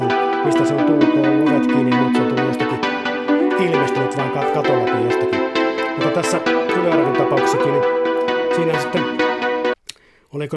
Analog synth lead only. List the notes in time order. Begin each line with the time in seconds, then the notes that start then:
Already playing: G4
0.11 G4
0.44 E4
0.78 D4
1.01 D#4
1.12 D#4
1.47 B3
3.28 D4
3.39 F#4
3.73 G4
4.19 G4
4.65 F#4
6.93 E4
7.04 F#4
7.38 G4
7.53 C5
7.60 B4
8.06 B4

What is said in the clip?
on, mistä se on tullut, kun on ollut ovet kiinni ja muut, se on tullut jostakin ilmestynyt vain kat- katon läpi jostakin. Mutta tässä Ylejärven tapauksessakin, niin siinä sitten, oliko